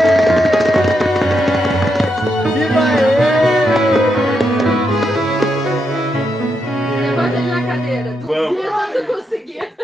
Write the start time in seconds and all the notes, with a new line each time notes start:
Already playing: F#2 A4
0.03 C#4 A4
0.28 F2 F4 C#5
0.52 G#4 C#5
0.75 F#2 F#4 B4 F#5
0.99 F#4 F#5
1.23 F#2 C#4
1.49 F#5
1.72 F#2
1.98 F#5
2.21 A2 A4 F#5
2.45 A2 D#4 F#5
2.68 A2 B3 F#5
2.72 C#5
2.93 A2 A3 F#5
3.17 B2 D#4 B4 F#5
3.42 B2 F#4 F#5
3.66 A2 E4 B4
3.91 A2 D#4 B4
4.16 A2 C#4 B4 C#5
4.40 A2 B3 B4
4.65 G#2 E4 B4
4.89 G#2 G#4 B4
5.14 C#3 E4 C#5
5.39 G#4
5.64 F#4 B4 D#5
5.89 E4
6.14 A2 C#4 A4 E5
6.40 B3
6.65 B2 C#4 F#4 D#5
7.16 B3 D#5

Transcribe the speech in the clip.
Viva ele! Levanta ele na cadeira. Duvido não conseguir.